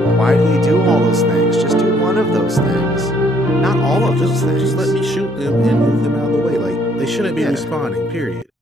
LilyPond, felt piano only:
\new Staff \with { instrumentName = "Felt piano" } { \time 3/4 \key bes \major \tempo 4 = 63 bes,,4 <a d' f'>4 <a d' f'>4 | c,4 <g ees' bes'>4 <g ees' bes'>4 | <bes,, bes, a d' f' d''>2. | }